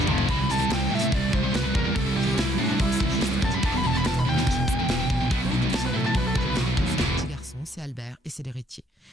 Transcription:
0.07 F1 F2 C3 F3, floor tom
0.18 floor tom
0.28 C2 C3 G3 C4 B5, kick, open hi-hat
0.38 C3 G3
0.49 C2 C3 G3 A5
0.60 C3 G3
0.70 C2 C3 G3 G5, snare, open hi-hat
0.91 A2 C3 G3 E5
1.01 C3 G3
1.12 C2 C3 G3 D5, kick, open hi-hat
1.33 C2 C3 G3 C5, kick
1.44 C3 G3
1.54 C2 C3 G3 B4, snare, open hi-hat
1.64 C3 G3
1.75 E2 C3 G3 A#4, kick
1.85 C3 G3
1.96 C2 C3 G3 A4, kick, open hi-hat
2.06 C3 G3
2.16 C2 C3 G3 G4
2.27 C3 G3
2.38 C2 C3 G3 E4, snare, open hi-hat
2.58 A2 C3 G3 D4
2.69 C3 G3
2.79 C2 C3 G3 E4, kick, open hi-hat
3.00 C2 C3 G3, kick
3.12 C3 G3
3.21 C2 C3 G3, snare, open hi-hat
3.32 C3 G3
3.42 F#2 C3 G3 A5, kick
3.54 C3 G3 B5
3.63 E1 E2 B2 E3 A5, kick, open hi-hat
3.75 E2 B2 B5
3.84 E1 E2 B2 A5
3.95 E2 B2 B5
4.05 E1 E2 B2 A5, snare, open hi-hat
4.19 B5
4.26 D#2 E2 B2 G5
4.37 E2 B2, snare
4.47 E1 E2 B2, kick, open hi-hat
4.67 E1 E2 B2, kick
4.79 E2 B2
4.89 E1 E2 B2, snare, open hi-hat
5.00 E2 B2
5.10 A#1 E2 B2, kick
5.21 E2 B2
5.31 B1 B2 F#3 B3, kick, open hi-hat
5.41 B2 F#3
5.51 B1 B2 F#3
5.63 B2 F#3
5.73 B1 B2 F#3 A5, snare, open hi-hat
5.86 B4
5.93 A2 B2 F#3 A4
6.04 B2 F#3 A5
6.14 B1 B2 F#3 B4, kick, open hi-hat
6.27 A4
6.35 B1 B2 F#3 B4, kick
6.46 B2 F#3
6.56 B1 B2 F#3, snare, open hi-hat
6.66 B2 F#3
6.77 D#2 B2 F#3, kick
6.87 B2 F#3
6.98 E1 E2 B2 E3, snare, floor tom, splash

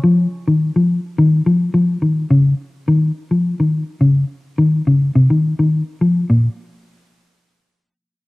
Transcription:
0.04 F3
0.47 D#3
0.76 F3
1.18 D#3
1.46 F3
1.74 F3
2.02 D#3
2.31 C#3
2.88 D#3
3.31 F3
3.60 D#3
4.01 C#3
4.58 D#3
4.87 C#3
5.15 C3
5.30 D#3
5.59 D#3
6.01 F3
6.30 A#2

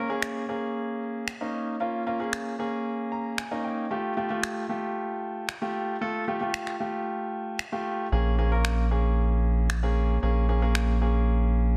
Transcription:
0.09 A#3 C#4 G#4
0.22 finger snap
0.49 A#3 C#4 G#4
1.28 finger snap
1.41 A#3 C#4 D#4
1.80 A#3 C#4 F4
2.06 A#3 C#4 F4
2.20 A#3 C#4 G#4
2.33 finger snap
2.59 A#3 C#4 G#4
3.12 A#5
3.38 G#5, finger snap
3.51 A#3 C#4 D#4
3.64 G5
3.91 A3 F4 G4
4.17 A3 F4 G4
4.30 A3 F4 G4
4.43 finger snap
4.69 A3 F4 G4
5.49 finger snap
5.62 A3 F4 G4
6.01 A3 F4 A4
6.28 A3 F4 G4
6.41 A3 F4 G4
6.54 finger snap
6.67 finger snap
6.80 A3 F4 G4
7.59 finger snap
7.72 A3 F4 G4
8.12 A#1 A#3 C#4 G#4
8.38 A#3 C#4 G#4
8.51 A#3 C#4 A#4
8.65 finger snap
8.91 A#3 C#4 G#4
9.70 finger snap
9.83 A#3 C#4 G#4
10.22 A#1 A#3 C#4 G#4
10.49 A#3 C#4 G#4
10.62 A#3 C#4 G#4
10.75 finger snap
11.01 A#3 C#4 G#4

